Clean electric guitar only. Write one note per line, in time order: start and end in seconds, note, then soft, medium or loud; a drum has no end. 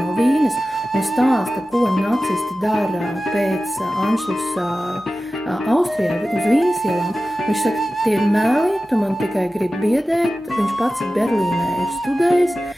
0.00 0.12 D#4 medium
0.05 muted clean electric guitar stroke soft
0.17 0.41 D#4 medium
0.17 0.41 G4 medium
0.17 0.42 A4 medium
0.17 0.42 D#5 loud
0.57 muted clean electric guitar stroke medium
0.83 muted clean electric guitar stroke soft
0.94 1.16 D#4 medium
0.94 1.10 G4 medium
0.94 1.09 A4 loud
0.94 1.09 F5 medium
1.09 muted clean electric guitar stroke soft
1.20 1.41 D#4 medium
1.20 1.35 G4 medium
1.20 1.35 A4 loud
1.20 1.35 F5 medium
1.35 muted clean electric guitar stroke soft
1.46 1.63 D#4 medium
1.46 1.60 G4 medium
1.46 1.60 A4 medium
1.46 1.58 D#5 medium
1.60 muted clean electric guitar stroke medium
1.72 muted clean electric guitar stroke soft
1.86 muted clean electric guitar stroke soft
1.97 2.18 D#4 medium
1.97 2.12 G4 medium
1.97 2.11 A4 medium
1.97 2.10 D#5 loud
2.12 muted clean electric guitar stroke soft
2.22 2.47 D#4 medium
2.22 2.47 G4 medium
2.22 2.47 A4 medium
2.22 2.47 D#5 medium
2.63 muted clean electric guitar stroke medium
2.74 2.96 D#4 medium
2.74 2.89 G4 medium
2.74 2.88 A4 medium
2.74 2.87 D#5 medium
2.89 muted clean electric guitar stroke soft
3.00 3.18 D#4 medium
3.00 3.14 G4 medium
3.00 3.14 A4 medium
3.00 3.14 F5 medium
3.14 muted clean electric guitar stroke medium
3.26 3.47 D#4 medium
3.26 3.41 G4 medium
3.26 3.40 A4 medium
3.26 3.39 D#5 loud
3.40 muted clean electric guitar stroke soft
3.51 3.69 D#4 medium
3.51 3.66 G4 medium
3.51 3.65 A4 medium
3.51 3.64 D#5 medium
3.66 muted clean electric guitar stroke soft
3.77 muted clean electric guitar stroke soft
3.92 muted clean electric guitar stroke soft
4.03 4.25 D#4 medium
4.03 4.17 G4 loud
4.03 4.17 A4 medium
4.03 4.16 D#5 loud
4.17 muted clean electric guitar stroke medium
4.29 4.53 D#4 medium
4.29 4.54 G4 medium
4.29 4.54 A4 medium
4.29 4.54 D#5 medium
4.69 muted clean electric guitar stroke soft
4.96 muted clean electric guitar stroke soft
5.06 5.28 D#4 loud
5.06 5.22 G4 medium
5.06 5.21 A4 loud
5.06 5.21 F5 loud
5.21 muted clean electric guitar stroke soft
5.33 5.54 D#4 medium
5.33 5.47 G4 medium
5.33 5.47 A4 medium
5.33 5.47 F5 medium
5.47 muted clean electric guitar stroke medium
5.59 5.77 D#4 medium
5.59 5.73 G4 medium
5.59 5.73 A4 medium
5.59 5.72 D#5 medium
5.73 muted clean electric guitar stroke medium
5.85 muted clean electric guitar stroke soft
5.99 muted clean electric guitar stroke soft
6.10 6.31 D#4 medium
6.10 6.24 G4 loud
6.10 6.23 A4 loud
6.10 6.23 D#5 loud
6.24 muted clean electric guitar stroke medium
6.36 6.60 D#4 medium
6.36 6.60 G4 loud
6.36 6.61 A4 loud
6.36 6.61 D#5 medium
6.76 muted clean electric guitar stroke soft
6.88 7.09 D#4 medium
6.88 7.03 G4 medium
6.88 7.03 A4 medium
6.88 7.02 D#5 loud
7.03 muted clean electric guitar stroke soft
7.15 7.32 D#4 medium
7.15 7.29 G4 medium
7.15 7.28 A4 medium
7.15 7.28 F5 medium
7.29 muted clean electric guitar stroke soft
7.39 7.61 D#4 medium
7.39 7.54 G4 medium
7.39 7.53 A4 loud
7.39 7.52 D#5 loud
7.54 muted clean electric guitar stroke soft
7.65 7.83 D#4 medium
7.65 7.80 G4 medium
7.65 7.79 A4 medium
7.65 7.79 D#5 medium
7.80 muted clean electric guitar stroke soft
7.91 muted clean electric guitar stroke soft
8.06 muted clean electric guitar stroke soft
8.17 8.38 D#4 medium
8.17 8.32 G4 medium
8.17 8.31 A4 loud
8.17 8.30 D#5 medium
8.31 muted clean electric guitar stroke soft
8.43 8.67 D#4 medium
8.43 8.68 G4 medium
8.43 8.68 A4 medium
8.43 8.68 D#5 loud
8.83 muted clean electric guitar stroke soft
9.10 muted clean electric guitar stroke soft
9.20 9.42 D#4 medium
9.20 9.35 G4 medium
9.20 9.35 A4 medium
9.20 9.35 F5 medium
9.35 muted clean electric guitar stroke soft
9.61 muted clean electric guitar stroke soft
9.72 9.94 D#4 medium
9.72 9.86 G4 medium
9.72 9.86 A4 medium
9.72 9.85 D#5 medium
9.87 muted clean electric guitar stroke soft
9.98 muted clean electric guitar stroke soft
10.12 muted clean electric guitar stroke medium
10.24 10.45 D#4 medium
10.24 10.39 G4 loud
10.24 10.39 A4 loud
10.24 10.38 D#5 loud
10.39 muted clean electric guitar stroke soft
10.49 10.74 C#4 medium
10.49 10.74 G#4 medium
10.49 10.74 C5 medium
10.49 10.75 F5 medium
10.90 muted clean electric guitar stroke soft
11.00 11.22 C#4 medium
11.00 11.15 G#4 medium
11.00 11.14 C5 medium
11.00 11.14 F5 medium
11.15 muted clean electric guitar stroke soft
11.26 11.45 C#4 medium
11.26 11.41 G#4 medium
11.26 11.40 C5 medium
11.26 11.40 G5 medium
11.40 muted clean electric guitar stroke soft
11.51 11.74 C#4 medium
11.51 11.66 G#4 medium
11.51 11.65 C5 medium
11.51 11.65 F5 loud
11.66 muted clean electric guitar stroke soft
11.77 11.96 C#4 medium
11.77 11.93 G#4 medium
11.77 11.92 C5 medium
11.77 11.91 F5 medium
11.93 muted clean electric guitar stroke medium
12.04 muted clean electric guitar stroke soft
12.18 muted clean electric guitar stroke soft
12.30 12.52 C#4 medium
12.30 12.44 G#4 medium
12.30 12.44 C5 loud
12.30 12.43 F5 medium
12.44 muted clean electric guitar stroke soft
12.56 12.73 C#4 medium
12.56 12.73 G#4 medium
12.56 12.73 C5 medium
12.56 12.73 F5 medium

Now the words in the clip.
no Vīnes un stāsta, ko nacisti dara pēc uh, Anšlusa uh, Austrijā uz Vīnes ielām. Viņš saka, tie ir meli, tu man tikai gribi biedēt. Viņš pats Berlīnē ir studējis,